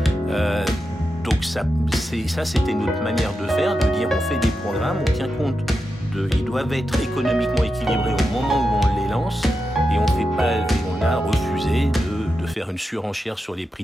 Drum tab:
CP |--x---x-|--x---x-|--x---x-|--x---x-|
SD |--o---o-|--o---o-|--o---o-|--o---o-|
FT |--------|--------|--------|--------|
BD |o-o-o-o-|o-o-o-o-|o-o-o-o-|o-o-o-o-|

CP |--x---x-|
SD |--o---o-|
FT |---o----|
BD |o-o-o-o-|